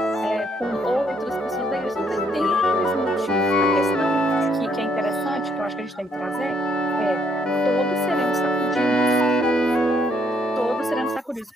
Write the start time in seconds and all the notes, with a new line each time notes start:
Already playing: A2 A3 E4 E5
0.04 E5
0.14 F#5 A5
0.28 E5
0.38 D5 G5
0.51 E5
0.61 D2 F#3 F#4 F#5
0.72 A3 A4 D5
0.84 F#3 F#4 F#5 B5
0.95 A3 A4 D5
1.06 F#3 F#4 F#5 A5
1.17 A3 A4 D5
1.28 D2 F#3 F#4 F#5
1.40 A3 A4 D5
1.50 F#3 F#4 F#5 G5
1.62 A3 A4 D5
1.73 F#3 F#4 F#5
1.84 A3 A4 D5
1.95 E2 G3 G4 E5 A5
2.07 A3 A4 C#5
2.17 G3 G4 E5 E6
2.29 A3 A4 C#5
2.39 G3 G4 E5 D6
2.51 A3 A4 C#5
2.62 F#2 F#3 F#4 F#5
2.73 A3 A4 D5
2.84 F#3 F#4 F#5 B5
2.94 A3 A4 D5
3.05 F#3 F#4 F#5 A5
3.16 A3 A4 D5
3.28 G2 G3 D4 B4 G5
3.50 C#6
3.60 F#3
3.72 B5
3.95 A2 E3 C#4 A4 A5
4.31 F#5
4.42 E5
4.66 D3 F#3 D4 A4 D5
6.11 D3 F#3 D4 A4 F#5
6.34 B5
6.57 A5
7.00 F#5
7.23 E5
7.44 G3 D4 B4 D5
8.10 F#3 D4 A4
8.75 B2 B3 D4 B4 F#5
8.98 B5
9.21 A5
9.42 E2 B3 E4 B4 G5
9.65 F#5
9.76 C#5
9.88 G5
10.10 A2 A3 F#4 D5 A5
10.79 A2 A3 E4 C#5
10.92 B5
11.03 C#6